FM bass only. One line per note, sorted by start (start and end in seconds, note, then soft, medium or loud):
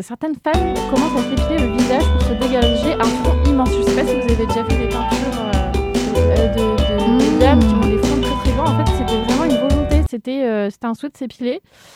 0.54 1.21 G1 medium
1.37 1.54 G1 loud
1.59 1.92 F#1 medium
2.00 2.17 D2 medium
2.21 2.54 G1 medium
2.62 2.79 G1 medium
2.83 3.17 F#1 medium
3.25 3.47 D2 medium
3.45 3.62 G1 medium
3.66 3.83 G1 loud
3.87 4.21 G1 medium
4.29 4.46 G1 medium
4.50 4.67 G2 medium
4.70 5.37 A1 medium
5.53 5.70 A1 medium
5.75 6.08 G1 medium
6.16 6.33 E2 medium
6.36 6.70 A1 medium
6.78 6.95 A1 medium
6.99 7.33 G1 medium
7.41 7.63 E2 medium
7.62 7.79 A1 medium
7.83 8.00 A1 loud
8.03 8.37 A1 loud
8.45 8.62 A1 medium
8.65 8.83 A2 medium
8.87 9.54 E1 medium
9.71 9.87 E1 medium
9.92 10.06 D2 medium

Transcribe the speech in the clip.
Certaines femmes commencent à s'épiler le visage pour se dégager un front immense. Je ne sais pas si vous avez déjà vu des peintures euh, Mm, mm. de, de- de Mm. dames qui ont les fronts très très grands. En fait, c'était vraiment une volonté, c'était euh, c'était un souhait de s'épiler.